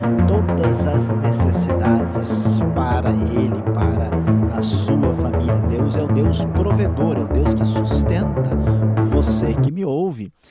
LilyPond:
\new Staff \with { instrumentName = "Synth arpeggio sound" } { \clef bass \time 4/4 \key a \phrygian \tempo 4 = 99 bes,16 f,16 f,16 f,16 bes,16 f,16 bes,16 a,16 bes,16 f,16 f,16 f,16 bes,16 f,16 bes,16 a,16 | a,16 e,16 e,16 e,16 a,16 e,16 a,16 g,16 a,16 e,16 e,16 e,16 a,16 e,16 a,16 g,16 | a,16 e,16 e,16 e,16 a,16 e,16 a,16 g,16 a,16 e,16 e,16 e,16 a,16 e,16 a,16 g,16 | d,16 a,16 a,16 a,16 d,16 a,16 d,16 c16 d,16 a,16 a,16 a,16 d,16 a,16 d,16 c16 | }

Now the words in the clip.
todas as necessidades para ele, para a sua família. Deus é o Deus provedor, é o Deus que sustenta você que me ouve,